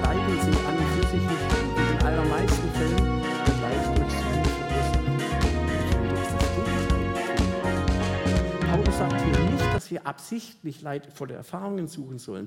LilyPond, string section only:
\new Staff \with { instrumentName = "String section" } { \time 4/4 \key dis \minor \tempo 4 = 123 <fis' fis''>2. <ais' ais''>4 | <gis' gis''>4. <fis' fis''>2 <eis' eis''>8~ | <eis' eis''>2. <dis' dis''>4 | <cis' cis''>2.~ <cis' cis''>8 <dis' dis''>8~ |
<dis' dis''>2 <eis' eis''>2 | }